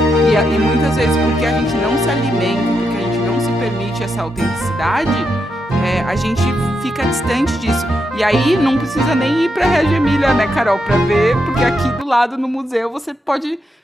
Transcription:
Already playing: double bass section D#2, cello section D#3, viola section G4 D#5, french horn section A#4, violin section A#5
0.13 viola section A#4 G5, violin section G5 D#6
0.34 double bass section D#2, cello section D#3, french horn section G4, viola section G4 D#5, violin section G5 A#5
0.55 french horn section G4, viola section A#4 G5, violin section G5 D#6
0.79 viola section G4 D#5, violin section A#5
0.98 double bass section D#2, cello section D#3, french horn section D#4, viola section A#4 G5, violin section D#5 G5 D#6
1.22 viola section G4 D#5, violin section A#5
1.44 viola section A#4 G5, violin section G5 D#6
1.65 double bass section A#1, cello section A#2, french horn section G4, viola section A#4 D5, violin section F5 G5 A#5
2.32 french horn section F4, viola section A#4 D5, violin section F5 A#5
2.55 french horn section D4, violin section D5
2.78 french horn section D4, violin section D5
3.00 french horn section F4, viola section A#4 D5, violin section F5 A#5
4.37 double bass section G1, cello section G2, viola section A#3, violin section D4 G5, oboe A#4, triangle
4.60 double bass section G1, cello section G2, viola section A#3, violin section A#3 D5, oboe C5
4.82 double bass section G1, cello section G2, violin section G3 A#4, viola section A#3, oboe A#4
5.05 double bass section G1, cello section G2, viola section A#3, violin section D4 G5, oboe D#5
5.26 double bass section G1, cello section G2, viola section A#3, violin section A#3 D5, oboe D5
5.50 oboe A#4
5.70 double bass section F1, cello section F2, viola section G#3, violin section F4 G#5, oboe C5
5.92 double bass section F1, cello section F2, viola section G#3, violin section C4 F5
6.14 double bass section F1, cello section F2, violin section G#3 C5, viola section G#3
6.37 double bass section F1, cello section F2, viola section G#3, violin section F4 G#5, oboe G#4
6.58 double bass section F1, cello section F2, viola section G#3, violin section C4 F5
7.01 cello section D#2, double bass section D#2, viola section A#3, violin section F4 G5, oboe A#4
7.24 double bass section D#2, cello section D#2, viola section A#3, violin section D#4 F5, oboe C5
7.45 double bass section D#2, cello section D#2, viola section A#3, violin section A#3 D#5, oboe A#4
7.67 double bass section D#2, cello section D#2, viola section A#3, violin section F4 G5, oboe F5
7.88 double bass section D#2, cello section D#2, viola section A#3, violin section D#4 F5, oboe D#5
8.11 oboe C5
8.32 double bass section A#1, cello section A#2, viola section C4, violin section F4 A#5, oboe D5
8.54 double bass section A#1, cello section A#2, viola section C4, violin section D4 F5
8.75 double bass section A#1, cello section A#2, viola section C4, violin section C4 D5
8.97 double bass section A#1, cello section A#2, viola section C4, violin section F4 A#5, oboe A#4
9.18 double bass section A#1, cello section A#2, viola section C4, violin section D4 F5
9.62 double bass section G1, cello section G2, viola section D4, violin section G4 A#5, oboe A#4
9.83 double bass section G1, cello section G2, viola section D4, violin section D4 G5, oboe C5
10.04 double bass section G1, cello section G2, violin section A#3 D5, viola section D4, oboe A#4
10.25 double bass section G1, cello section G2, viola section D4, violin section G4 A#5, oboe D#5
10.46 double bass section G1, cello section G2, violin section D4 G5, viola section D4, oboe D5
10.68 oboe A#4
10.90 double bass section F1, cello section F2, viola section F4, violin section G#4 G#5, oboe C5
11.12 double bass section F1, cello section F2, viola section F4, violin section F4 F5, oboe D5
11.34 double bass section F1, cello section F2, violin section C4 C5, viola section F4, oboe C5
11.55 double bass section F1, cello section F2, viola section F4, violin section G#4 G#5, oboe F5
11.77 double bass section F1, cello section F2, violin section F4 F5, viola section F4, oboe D#5

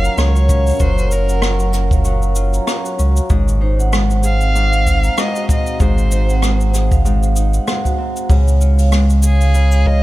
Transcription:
Already playing: harp F#3 C#4 F4 A#4, ambient pad F#3 C#4 A#4, vibraphone C#5 F5 F#5, violin F5
0.04 vibraphone A#5, cabasa
0.17 sub bass C#2, harp C#4, violin C#5, cross-stick, cabasa
0.36 vibraphone F#4, cabasa
0.49 harp C#4, kick, cabasa
0.67 cabasa
0.69 cabasa
0.71 cabasa
0.73 cabasa
0.74 cabasa
0.76 cabasa
0.78 harp F#3, cabasa
0.80 sub bass F#1, harp A#4, violin C5, kick, cabasa
0.98 cabasa
1.11 harp F4, violin A#4, vibraphone C#5, cabasa
1.29 vibraphone F#5, cabasa
1.42 harp C#4, cross-stick, cabasa
1.60 cabasa
1.73 harp A#4, cross-stick, cabasa
1.91 vibraphone F5, kick, cabasa
2.04 harp F#3, vibraphone F5, cabasa
2.22 cabasa
2.36 harp F4, cabasa
2.54 vibraphone A#5, cabasa
2.67 harp C#4, cross-stick, cabasa
2.86 vibraphone F#4, cabasa
2.98 sub bass C#2, harp C#4, cabasa
3.17 cabasa
3.30 sub bass G#1, harp G#2 G#4, ambient pad G#3 C4, kick, cabasa
3.48 cabasa
3.61 harp D#4, vibraphone C5
3.79 vibraphone F#5, cabasa
3.92 harp G#3, cross-stick, cabasa
4.10 cabasa
4.23 harp G#4, violin F5, cabasa
4.41 vibraphone F5, cabasa
4.55 harp G#2, cabasa
4.73 cabasa
4.86 harp D#4, kick, cabasa
5.04 vibraphone A#5, cabasa
5.17 harp G#3, violin D#5, cross-stick, cabasa
5.36 vibraphone F#4, cabasa
5.49 harp C4, violin D#5, kick, cabasa
5.67 cabasa
5.80 sub bass G#1, harp G#2 G#4, violin C5, kick, cabasa
5.98 cabasa
6.12 harp D#4, vibraphone C5, cabasa
6.29 vibraphone F#5, cabasa
6.42 harp G#3, cross-stick, cabasa
6.61 cabasa
6.74 harp G#4, cross-stick, cabasa
6.92 vibraphone F5, kick, cabasa
7.05 harp G#2, vibraphone F5, cabasa
7.23 cabasa
7.36 harp D#4, cabasa
7.54 vibraphone F#5, cabasa
7.67 harp G#3, vibraphone F#5, cross-stick, cabasa
7.85 vibraphone F#4, kick, cabasa
7.98 harp C4, vibraphone A#5
8.17 cabasa
8.29 sub bass C#2, harp C#3 G#4, ambient pad C#3 F4, kick, open hi-hat, cabasa
8.48 cabasa
8.61 harp F4, vibraphone C#5, cabasa
8.78 vibraphone F5, open hi-hat, cabasa
8.92 harp G#3, cross-stick, open hi-hat, cabasa
9.10 cabasa
9.23 harp G#4, violin G#4, cabasa
9.40 vibraphone F5, open hi-hat, cabasa
9.55 harp C#3, vibraphone F5, open hi-hat, cabasa
9.72 open hi-hat, cabasa
9.86 harp F4, violin D#5, kick

